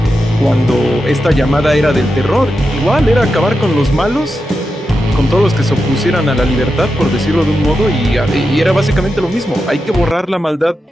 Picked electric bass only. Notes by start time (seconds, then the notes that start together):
Already playing: A1
0.69 C#1
1.31 D1
1.94 G1
2.59 C#1
2.99 G#1
3.20 C#1
4.90 A1
5.75 C#1
6.38 D1
7.00 G1
7.64 C#1
8.05 G#1
8.28 C#1
9.95 A1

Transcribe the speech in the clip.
cuando esta llamada era del terror. Igual era acabar con los malos, con todos los que se opusieran a la libertad, por decirlo de un modo, y, era básicamente lo mismo. Hay que borrar la maldad